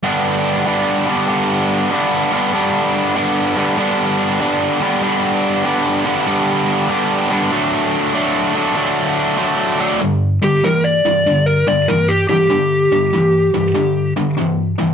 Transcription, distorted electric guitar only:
X:1
M:4/4
L:1/8
Q:"Swing" 1/4=96
K:G
V:1 name="Distorted electric guitar" clef=bass
[G,,D,G,B,D]2 [G,,D,G,B,D] [G,,D,G,B,D] [G,,D,G,B,D]2 [G,,D,G,B,D] [G,,D,G,B,D] | [G,,D,G,B,D]2 [G,,D,G,B,D] [G,,D,G,B,D] [G,,D,G,B,D]2 [G,,D,G,B,D] [G,,D,G,B,D] | [G,,D,G,B,D]2 [G,,D,G,B,D] [G,,D,G,B,D] [G,,D,G,B,D]2 [G,,D,G,B,D] [G,,D,G,B,D] | [D,F,A,D]2 [D,F,A,D] [D,F,A,D] [D,F,A,D]2 [D,F,A,D] [D,F,A,D] |
[G,,D,] [G,,D,] [G,,E,] [G,,E,] [G,,D,] [G,,D,] [G,,E,] [G,,E,] | [G,,D,] [G,,D,] [G,,E,] [G,,E,] [G,,D,] [G,,D,] [G,,E,] [G,,E,] |]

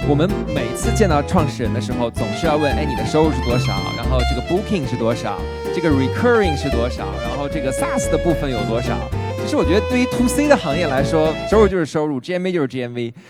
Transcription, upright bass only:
X:1
M:4/4
L:1/8
Q:"Swing" 1/4=225
K:Dm
V:1 name="Upright bass" clef=bass
C,,2 A,,,2 B,,, z C,,2 | E,,2 A,,2 ^G,,2 E,,2 | A,,2 G,,2 D,,2 E,,2 | D,,2 C,,2 A,,,2 C,,2 |
D,,4 A,,,4 | D,,4 G,,4 | E,,2 D,,2 C,,2 B,,,2 | A,,,4 E,,,4 |
C,,4 G,,4 | E,,4 =B,,,4 | A,,,2 A,,,2 B,,,2 ^C,,2 |]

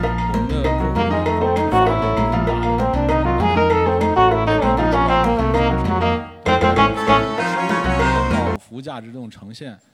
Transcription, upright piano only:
X:1
M:4/4
L:1/8
Q:1/4=196
K:Bbm
V:1 name="Upright piano"
[F,Ff]2 [B,Bc]2 [E,Ee] [G,GB]2 [E,Ee]- | [E,Ee] [=A,=Ac]2 [A,Ad]2 [A,A^c]2 [F,Ff] | [F,Ff]2 [B,Bc]2 [E,Ee] [G,GB]2 [E,Ee]- | [E,Ee] [=A,=Ac]2 [A,Ad]2 [A,A^c]2 [F,Ff] |
[F,Ff]2 [B,Bc]2 [E,Ee] [G,GB]2 [E,Ee] | z2 [F=Ac] [FAc] [=EA^c] z [EAc] z | [F,Ff]2 [F,Ff] [G,Gg]2 [B,Bc]2 [=A,=Ac] |]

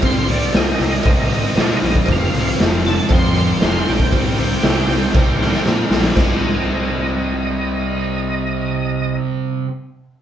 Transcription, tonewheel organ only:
X:1
M:4/4
L:1/8
Q:1/4=117
K:Cm
V:1 name="Tonewheel organ"
c' d e4- e e | f2 z =a c'3 g- | g6 z2 | e8- |
e8 |]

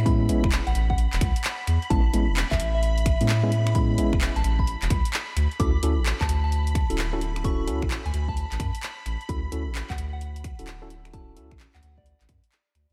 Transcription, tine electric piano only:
X:1
M:4/4
L:1/16
Q:"Swing 16ths" 1/4=130
K:Dlyd
V:1 name="Tine electric piano"
[G,B,CE]2 [G,B,CE] z12 z | [G,B,CE] z [G,B,CE] z8 [G,B,CE] z [G,B,CE] z2 | [G,B,CE]2 [G,B,CE] z12 z | [CEFA] z [CEFA] z8 [CEFA] z [CEFA] z2 |
[CEFA]2 [CEFA] z12 z | [CEFA] z [CEFA] z8 [CEFA] z [CEFA] z2 | [CEFA]2 [CEFA] z12 z |]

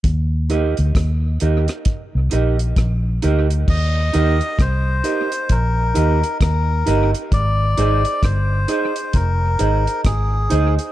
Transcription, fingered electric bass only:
X:1
M:4/4
L:1/16
Q:"Swing 16ths" 1/4=66
K:Eb
V:1 name="Fingered electric bass" clef=bass
E,,3 D,, E,,2 E,, z2 C,, B,,,2 B,,,2 D,,2 | E,,2 E,, z C,,2 z2 B,,,2 E,, z E,,2 G,,, z | A,,,2 A,,, z G,,,2 z2 F,,,2 A,,, z A,,,2 D,, z |]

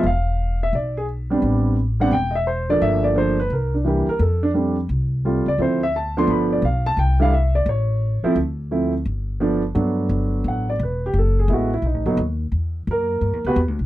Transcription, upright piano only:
X:1
M:4/4
L:1/8
Q:"Swing" 1/4=173
K:Gmix
V:1 name="Upright piano"
f3 e d _A z2 | z3 ^f g [_e=e] c d | e d c B _B D G B | A D z4 z d |
c e a c' b d f a | g f e d ^c4 | z8 | [K:G] z4 f d B G |
A ^G F E ^D3 z | z2 [_B,_B]3 [=B,FG=B] z2 |]
V:2 name="Upright piano"
z6 z [G,B,CD]- | [G,B,CD]2 z [G,B,CD] z3 [F,A,_B,D]- | [F,A,_B,D]2 [F,A,B,D] z3 [E,G,B,D] z | z2 [G,A,CD] z3 [G,A,CF] z |
[F,A,CE] z2 [F,A,B,D]3 z2 | z [G,A,DE] z4 z [F,A,CE] | z2 [F,A,CE] z3 [F,A,B,D] z | [K:G] [F,A,B,D]4- [F,A,B,D] z3 |
z2 [^G,A,B,E] z2 [F,A,B,^D] z2 | z8 |]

